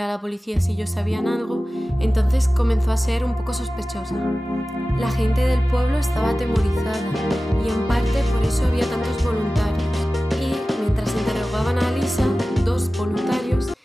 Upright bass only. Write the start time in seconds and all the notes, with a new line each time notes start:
0.56 F2
1.89 C2
4.89 C2
6.56 D#2
7.89 A#1
8.64 D#2
9.19 D#2
10.89 A#1
11.64 F2
12.19 G2
12.57 F2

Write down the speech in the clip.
a la policía si ellos sabían algo, entonces comenzó a ser un poco sospechosa. La gente del pueblo estaba atemorizada y en parte por eso había tantos voluntarios. Y mientras interrogaban a Alisa, dos voluntarios